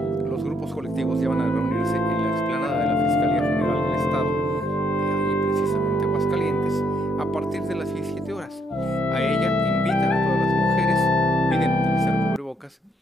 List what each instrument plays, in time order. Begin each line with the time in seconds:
Already playing: tuba G1, euphonium E3, trombone section A#3, french horn section G4, flugelhorn E5
0.37 french horn section E4
0.81 tuba A1, euphonium E3, trombone section A3, french horn section C4
1.27 flugelhorn B4
1.71 euphonium E3, trombone section A3, french horn section F4, flugelhorn C5
2.19 french horn section E4
2.67 tuba F1, euphonium D3, trombone section A3, french horn section D4, flugelhorn F5
3.39 flugelhorn D5
3.61 french horn section F4, flugelhorn C5
4.11 french horn section A4
4.62 tuba G1, euphonium D3, trombone section G3, french horn section G4, flugelhorn C5
5.66 euphonium D3, trombone section A3, flugelhorn B4
6.19 trombone section B3
7.21 trombone section E4
8.23 trombone section D4
8.71 tuba C2, trombone section E3, french horn section G3, euphonium C4, flugelhorn E5
9.20 euphonium A3
9.67 euphonium G3
9.90 flugelhorn G5
10.12 flugelhorn A5
10.59 euphonium C4
11.52 euphonium B3, flugelhorn G5
11.99 euphonium A3